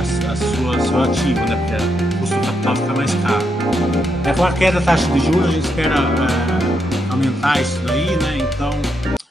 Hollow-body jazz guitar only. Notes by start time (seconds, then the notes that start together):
0.09 F3 F4
0.40 G#3 G#4
1.17 F3 F4
1.37 G3 G4
1.81 F3 F4
1.99 F3 F4
2.31 G3 G4
3.10 F3 F4
3.29 G#3 G#4
3.75 F3 F4
3.93 F3 F4
4.25 G3 G4
5.84 D#4 D#5
5.98 E4 E5
6.17 C#4 C#5
6.30 A#3 A#4
6.48 F#3 F#4
6.61 F3 F4
7.56 C5
7.76 A#4
7.89 D5
8.07 C5
8.40 D5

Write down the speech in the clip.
a, sua seu ativo, né? Porque o custo do capital fica mais caro. É, com a queda da taxa de juros, a gente espera é, aumentar isso daí, né? Então,